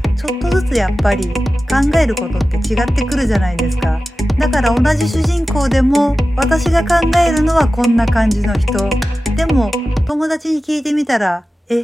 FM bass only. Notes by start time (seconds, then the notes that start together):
0.04 G#1
0.41 G#1
0.75 G#1
0.99 G#1
1.35 G#1
1.70 G#1
1.93 G#1
2.30 G#1
2.64 G#1
2.88 G#1
3.25 G#1
3.59 G#1
3.82 G#1
4.19 G#1
4.53 G#1
4.77 G#2
5.14 D#2
5.48 G#1
5.71 G#1
6.08 G#1
6.42 G#1
6.66 G#1
7.02 G#1
7.37 G#1
7.60 G#1
7.97 G#1
8.31 G#1
8.55 G#1
8.91 G#1
9.26 G#1
9.49 G#1
9.86 G#1